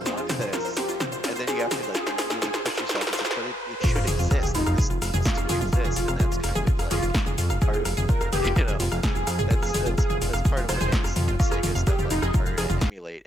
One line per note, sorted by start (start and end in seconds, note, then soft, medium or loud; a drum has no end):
0.00 3.37 F2 medium
0.00 3.37 F3 medium
0.00 riser medium
0.06 0.24 G#4 loud
0.06 0.14 C5 medium
0.06 snare medium
0.06 shaker medium
0.18 0.26 F1 medium
0.18 0.26 F4 medium
0.18 shaker soft
0.29 0.38 C5 medium
0.29 snare medium
0.29 open hi-hat loud
0.29 mid tom medium
0.29 shaker medium
0.41 0.50 F1 medium
0.41 0.49 C5 medium
0.41 shaker soft
0.53 0.61 F4 medium
0.53 0.72 A#4 medium
0.53 snare medium
0.53 shaker medium
0.65 0.73 F1 medium
0.65 0.73 C5 medium
0.65 shaker soft
0.77 0.85 F1 loud
0.77 1.05 G4 loud
0.77 0.85 C5 medium
0.77 snare medium
0.77 open hi-hat loud
0.77 shaker medium
0.88 0.97 F1 medium
0.88 0.97 F4 medium
0.88 shaker soft
1.00 1.08 C5 medium
1.00 snare medium
1.00 mid tom medium
1.00 shaker medium
1.12 1.21 F1 medium
1.12 1.20 C5 medium
1.12 shaker soft
1.24 1.32 F1 loud
1.24 1.32 F4 medium
1.24 snare medium
1.24 open hi-hat loud
1.24 shaker medium
1.36 1.44 F1 medium
1.36 1.44 C5 medium
1.36 shaker soft
1.47 1.85 G#4 loud
1.47 1.56 C5 medium
1.47 snare medium
1.47 shaker medium
1.59 1.68 F1 medium
1.59 1.67 F4 medium
1.59 shaker soft
1.71 1.84 F2 loud
1.71 1.79 C5 medium
1.71 snare medium
1.71 open hi-hat loud
1.71 mid tom medium
1.71 shaker medium
1.83 1.91 F1 medium
1.83 1.91 C5 medium
1.83 shaker soft
1.95 2.03 F4 medium
1.95 2.32 G#4 loud
1.95 snare medium
1.95 shaker medium
2.07 2.15 F1 medium
2.07 2.15 C5 medium
2.07 snare medium
2.07 shaker soft
2.18 2.26 C5 medium
2.18 snare loud
2.18 open hi-hat loud
2.18 shaker medium
2.30 2.39 F1 medium
2.30 2.38 F4 medium
2.30 snare medium
2.30 shaker soft
2.42 2.61 G#4 medium
2.42 2.50 C5 medium
2.42 snare loud
2.42 mid tom medium
2.42 shaker medium
2.54 2.62 C5 medium
2.54 snare medium
2.54 shaker soft
2.66 2.74 F1 loud
2.66 2.74 F4 medium
2.66 snare loud
2.66 open hi-hat loud
2.66 shaker medium
2.77 2.86 C5 medium
2.77 snare medium
2.77 shaker soft
2.89 2.97 C5 medium
2.89 snare loud
2.89 shaker medium
2.95 snare medium
3.01 3.09 F4 medium
3.01 snare medium
3.01 open hi-hat medium
3.01 shaker soft
3.07 snare medium
3.13 3.21 F4 medium
3.13 3.37 C5 loud
3.13 snare loud
3.13 open hi-hat loud
3.13 mid tom loud
3.13 shaker medium
3.19 snare loud
3.25 3.33 G#4 loud
3.25 snare medium
3.25 shaker soft
3.31 snare medium
3.84 3.92 F4 medium
3.84 4.02 F4 loud
3.84 kick loud
3.84 crash loud
3.84 sub drop medium
3.84 shaker medium
3.96 4.04 F1 medium
3.96 4.04 F5 medium
3.96 cross-stick medium
3.96 shaker soft
4.07 4.16 F1 loud
4.07 4.16 G#4 loud
4.07 open hi-hat loud
4.07 mid tom medium
4.07 shaker medium
4.19 4.28 F1 medium
4.19 4.27 F4 medium
4.19 shaker soft
4.31 4.50 G4 medium
4.31 4.39 F5 medium
4.31 kick loud
4.31 cross-stick medium
4.31 shaker medium
4.43 4.51 F1 medium
4.43 4.51 G#4 loud
4.43 mid tom medium
4.43 shaker soft
4.55 4.63 F1 loud
4.55 4.83 D#4 loud
4.55 4.63 F4 medium
4.55 open hi-hat loud
4.55 shaker medium
4.66 4.75 F1 loud
4.66 4.75 F5 medium
4.66 cross-stick medium
4.66 shaker soft
4.78 4.86 G#4 loud
4.78 kick loud
4.78 mid tom medium
4.78 shaker medium
4.90 4.99 F1 medium
4.90 4.98 F4 medium
4.90 shaker soft
5.02 5.10 F1 loud
5.02 5.10 F5 medium
5.02 cross-stick soft
5.02 open hi-hat loud
5.02 shaker medium
5.14 5.22 F1 medium
5.14 5.22 G#4 loud
5.14 mid tom medium
5.14 shaker soft
5.25 5.34 F4 medium
5.25 5.63 F4 loud
5.25 kick loud
5.25 snare loud
5.25 shaker medium
5.37 5.46 F1 medium
5.37 5.45 F5 medium
5.37 cross-stick medium
5.37 shaker soft
5.49 5.62 F2 loud
5.49 5.57 G#4 loud
5.49 open hi-hat loud
5.49 mid tom medium
5.49 shaker medium
5.61 5.70 F1 medium
5.61 5.69 F4 medium
5.61 shaker soft
5.73 6.10 F4 loud
5.73 5.81 F5 medium
5.73 kick loud
5.73 cross-stick medium
5.73 shaker medium
5.85 5.93 F1 medium
5.85 5.93 G#4 loud
5.85 mid tom medium
5.85 shaker soft
5.96 6.05 F1 loud
5.96 6.05 F4 medium
5.96 open hi-hat loud
5.96 shaker medium
6.08 6.17 F1 medium
6.08 6.16 F5 medium
6.08 cross-stick medium
6.08 shaker soft
6.20 6.39 F4 medium
6.20 6.28 G#4 loud
6.20 kick loud
6.20 mid tom medium
6.20 shaker medium
6.32 6.40 F1 medium
6.32 6.40 F4 medium
6.32 shaker soft
6.43 6.52 F1 loud
6.43 6.52 F5 medium
6.43 cross-stick medium
6.43 open hi-hat loud
6.43 shaker medium
6.55 6.64 F1 medium
6.55 6.64 G#4 loud
6.55 mid tom medium
6.55 shaker soft
6.67 6.75 F4 medium
6.67 kick loud
6.67 shaker medium
6.79 6.88 F1 medium
6.79 6.87 F5 medium
6.79 cross-stick medium
6.79 open hi-hat medium
6.79 shaker soft
6.91 6.99 F1 loud
6.91 7.19 F4 loud
6.91 7.19 F4 medium
6.91 6.99 G#4 loud
6.91 open hi-hat loud
6.91 mid tom medium
6.91 shaker medium
7.03 7.11 F1 medium
7.03 7.11 F4 medium
7.03 shaker soft
7.14 7.23 F5 medium
7.14 kick loud
7.14 cross-stick medium
7.14 snare loud
7.14 shaker medium
7.26 7.35 F1 medium
7.26 7.34 G#4 loud
7.26 mid tom medium
7.26 shaker soft
7.38 7.51 F2 loud
7.38 7.46 F4 medium
7.38 open hi-hat loud
7.38 shaker medium
7.50 7.58 F1 medium
7.50 7.58 F5 medium
7.50 cross-stick medium
7.50 shaker soft
7.62 7.70 G#4 loud
7.62 7.80 G#4 loud
7.62 kick loud
7.62 mid tom medium
7.62 shaker medium
7.74 7.82 F1 medium
7.74 7.82 F4 medium
7.74 shaker soft
7.85 7.94 F1 loud
7.85 7.93 F5 medium
7.85 cross-stick medium
7.85 open hi-hat loud
7.85 shaker medium
7.97 8.06 F1 medium
7.97 8.05 G#4 loud
7.97 mid tom medium
7.97 shaker soft
8.09 8.17 F4 medium
8.09 8.28 A#4 medium
8.09 kick loud
8.09 shaker medium
8.21 8.29 F1 medium
8.21 8.29 F5 medium
8.21 cross-stick medium
8.21 shaker soft
8.33 8.41 F1 loud
8.33 8.60 G4 loud
8.33 8.61 G4 loud
8.33 8.41 G#4 loud
8.33 open hi-hat loud
8.33 mid tom medium
8.33 shaker medium
8.44 8.53 F1 medium
8.44 8.53 F4 medium
8.44 shaker soft
8.56 8.64 F5 medium
8.56 kick loud
8.56 cross-stick medium
8.56 shaker medium
8.68 8.77 F1 medium
8.68 8.76 G#4 loud
8.68 mid tom medium
8.68 shaker soft
8.80 8.88 F1 loud
8.80 8.88 F4 medium
8.80 open hi-hat loud
8.80 shaker medium
8.92 9.00 F1 medium
8.92 9.00 F5 medium
8.92 cross-stick medium
8.92 shaker soft
9.03 9.12 G#4 loud
9.03 9.41 G#4 medium
9.03 9.41 G#4 loud
9.03 kick loud
9.03 snare loud
9.03 mid tom medium
9.03 shaker medium
9.15 9.24 F1 medium
9.15 9.23 F4 medium
9.15 shaker soft
9.27 9.40 F2 loud
9.27 9.35 F5 medium
9.27 cross-stick medium
9.27 open hi-hat loud
9.27 shaker medium
9.39 9.47 F1 medium
9.39 9.47 G#4 loud
9.39 mid tom medium
9.39 shaker soft
9.51 9.59 F4 medium
9.51 9.88 G#4 loud
9.51 9.88 G#4 medium
9.51 kick loud
9.51 shaker medium
9.63 9.71 F1 medium
9.63 9.71 F5 medium
9.63 cross-stick medium
9.63 shaker soft
9.74 9.83 F1 loud
9.74 9.82 G#4 loud
9.74 open hi-hat loud
9.74 mid tom medium
9.74 shaker medium
9.86 9.95 F1 medium
9.86 9.94 F4 medium
9.86 shaker soft
9.98 10.17 G#4 medium
9.98 10.06 F5 medium
9.98 kick loud
9.98 cross-stick medium
9.98 shaker medium
10.10 10.18 F1 medium
10.10 10.18 G#4 loud
10.10 mid tom medium
10.10 shaker soft
10.22 10.30 F1 loud
10.22 10.30 F4 medium
10.22 open hi-hat loud
10.22 shaker medium
10.33 10.42 F1 medium
10.33 10.42 F5 medium
10.33 cross-stick medium
10.33 shaker soft
10.45 10.53 G#4 loud
10.45 kick loud
10.45 mid tom medium
10.45 shaker medium
10.57 10.66 F1 medium
10.57 10.65 F4 medium
10.57 open hi-hat medium
10.57 shaker soft
10.69 10.77 F1 loud
10.69 10.77 F4 medium
10.69 10.97 C5 medium
10.69 10.97 C5 loud
10.69 cross-stick medium
10.69 open hi-hat loud
10.69 shaker medium
10.81 10.89 F1 medium
10.81 10.89 G#4 loud
10.81 mid tom medium
10.81 shaker soft
10.92 11.04 F4 medium
10.92 kick loud
10.92 snare loud
10.92 shaker medium
11.04 11.13 F1 medium
11.04 11.12 F5 medium
11.04 cross-stick medium
11.04 shaker soft
11.16 11.29 F2 loud
11.16 11.24 F4 medium
11.16 open hi-hat loud
11.16 mid tom loud
11.16 shaker medium
11.28 11.36 F1 medium
11.28 11.36 F4 medium
11.28 shaker soft
11.40 11.58 F4 loud
11.40 11.48 F5 medium
11.40 kick loud
11.40 shaker medium
11.52 11.60 F1 medium
11.52 11.60 G#4 loud
11.52 cross-stick medium
11.52 shaker soft
11.63 11.72 F1 loud
11.63 11.71 F4 medium
11.63 open hi-hat loud
11.63 mid tom loud
11.63 shaker medium
11.75 11.84 F1 medium
11.75 11.83 F5 medium
11.75 shaker soft
11.87 12.05 G4 medium
11.87 12.06 G4 medium
11.87 11.95 G#4 loud
11.87 kick loud
11.87 cross-stick medium
11.87 shaker medium
11.99 12.07 F1 medium
11.99 12.07 F4 medium
11.99 mid tom loud
11.99 shaker soft
12.10 12.19 F1 loud
12.10 12.38 D#4 loud
12.10 12.19 F5 medium
12.10 open hi-hat loud
12.10 shaker medium
12.22 12.31 F1 loud
12.22 12.30 G#4 loud
12.22 cross-stick medium
12.22 shaker soft
12.34 12.42 F4 medium
12.34 kick loud
12.34 mid tom loud
12.34 shaker medium
12.46 12.55 F1 medium
12.46 12.54 F5 medium
12.46 shaker soft
12.58 12.66 F1 loud
12.58 12.66 G#4 loud
12.58 cross-stick medium
12.58 open hi-hat loud
12.58 shaker medium
12.70 12.78 F1 medium
12.70 12.78 F4 medium
12.70 mid tom loud
12.70 shaker soft
12.81 12.90 F4 loud
12.81 12.90 F4 medium
12.81 12.90 F5 medium
12.81 kick loud
12.81 snare loud
12.81 shaker medium